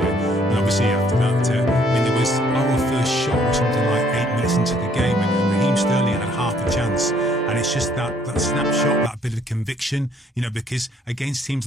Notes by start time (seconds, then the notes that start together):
0.00 G2 A3 B3 D4 A4, frame drum
0.29 B4
0.56 G3 D4
0.84 B3, frame drum
1.11 B2 A3, frame drum
1.39 G3, frame drum
1.65 C3 C4 E4 A4, frame drum
2.23 C4 D4
2.50 D4 G4, frame drum
2.77 C4 E4, frame drum
3.05 G4, frame drum
3.30 D3 A3 B3 D4 B4, frame drum
3.61 C5
3.87 A3
4.16 C4, frame drum
4.43 F3 A3 D4, frame drum
4.71 frame drum
4.97 G3 B3 D4 B4, frame drum
5.27 C4
5.55 D4
5.83 A4, frame drum
5.98 G4
6.10 D3 E3 F4, frame drum
6.39 frame drum
6.53 E4
6.64 D3 F3 A3 D4, frame drum
6.69 F4
7.51 frame drum
7.80 frame drum
8.08 frame drum
8.32 D3 F3 A3 D4, frame drum
8.36 A3 F4
8.64 A4
8.77 F4
8.91 G4